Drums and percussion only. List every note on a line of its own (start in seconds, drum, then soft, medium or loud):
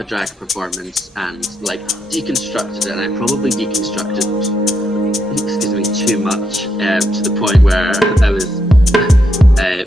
0.26 shaker soft
0.50 shaker soft
0.73 shaker soft
0.97 shaker medium
1.43 shaker soft
1.66 shaker soft
1.89 shaker soft
2.13 shaker soft
2.36 shaker medium
2.59 shaker soft
2.82 shaker medium
3.28 shaker medium
3.51 shaker soft
3.75 shaker soft
3.98 shaker soft
4.21 shaker medium
4.45 shaker soft
4.68 shaker medium
5.14 shaker medium
5.37 shaker soft
5.61 shaker soft
5.84 shaker soft
6.07 shaker medium
6.31 shaker soft
6.54 shaker medium
7.01 shaker soft
7.24 shaker soft
7.47 shaker soft
7.55 kick loud
7.71 shaker soft
7.94 shaker soft
8.02 cross-stick loud
8.17 kick medium
8.17 shaker soft
8.40 shaker soft
8.71 kick medium
8.87 shaker soft
8.94 cross-stick loud
9.10 kick loud
9.10 shaker soft
9.33 shaker soft
9.41 kick loud
9.56 shaker soft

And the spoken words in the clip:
a drag performance and like deconstructed it and I probably deconstructed excuse me too much uh, to the point where I was uh,